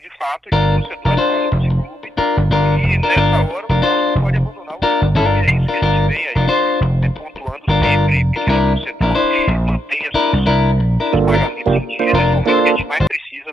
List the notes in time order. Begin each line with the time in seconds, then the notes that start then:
0.52 G1 D4 F4 A#4
0.85 muted clean electric guitar stroke
1.05 F1 D4 F4 A#4
1.17 D4 F4 C5
1.52 F1, muted clean electric guitar stroke
1.71 muted clean electric guitar stroke
2.03 muted clean electric guitar stroke
2.17 D4 F4 A#4, muted slap bass stroke
2.37 G1, muted clean electric guitar stroke
2.50 G1 D4 F4 A#4
2.84 F1, muted clean electric guitar stroke
3.03 D4 F4 A#4
3.16 G1 D4 F4 A#4
3.50 muted clean electric guitar stroke
3.69 F1 D4 F4 A#4
3.82 D4 F4 C5
4.15 F1, muted clean electric guitar stroke
4.36 muted clean electric guitar stroke
4.70 muted clean electric guitar stroke
4.82 D4 F4 A#4, muted slap bass stroke
5.02 G1, muted clean electric guitar stroke
5.15 G1 D4 F4 A#4
5.48 F1, muted clean electric guitar stroke
5.68 D4 F4 A#4
5.82 G1 D4 F4 A#4
6.16 muted clean electric guitar stroke
6.35 F1 D4 F4 A#4
6.48 D4 F4 C5
6.81 F1, muted clean electric guitar stroke
7.03 muted clean electric guitar stroke
7.16 muted clean electric guitar stroke
7.36 muted clean electric guitar stroke
7.48 muted slap bass stroke
7.67 G1 D4 F4 A#4
7.81 G1 D4 F4 A#4
8.14 F1, muted clean electric guitar stroke
8.36 D4 F4 A#4
8.47 C2 D4 E4 A#4
8.83 muted clean electric guitar stroke
9.00 A#1 D4 E4 A#4
9.15 D4 E4 C5
9.47 A#1, muted clean electric guitar stroke
9.68 muted clean electric guitar stroke
10.01 muted clean electric guitar stroke
10.14 D4 E4 A#4, muted slap bass stroke
10.33 C2, muted clean electric guitar stroke
10.46 C2 D4 E4 A#4
10.80 A#1, muted clean electric guitar stroke
11.00 D4 E4 A#4
11.13 G1 A#3 D4 F4 A4
11.34 D4 F4 A#4
11.47 muted clean electric guitar stroke
11.66 F1 A#3 D4 F4 G4, muted clean electric guitar stroke
11.99 A#3 D4 F4 C5, muted clean electric guitar stroke
12.13 F1 D4 F4 A#4
12.34 muted clean electric guitar stroke
12.45 A#3 D4 F4 A4 C5
12.79 muted slap bass stroke, muted clean electric guitar stroke
13.00 G1 D4 F4 C5